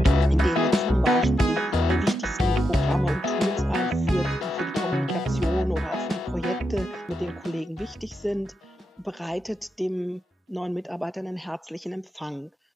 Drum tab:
HH |xxx-x-x-x-xxx-o-|xxx-x-x-x-x-x-o-|x-x-x-x-x-x-x-o-|xxx-x-x-x-xxx-x-|
CP |----x-------x---|----x-------x---|----x-------x---|----x-------x---|
SD |----o-------o---|----o-------o---|----o-------o---|----o-------o---|
BD |o-------o-----o-|o-------o-------|o-------o-----o-|o-------o-------|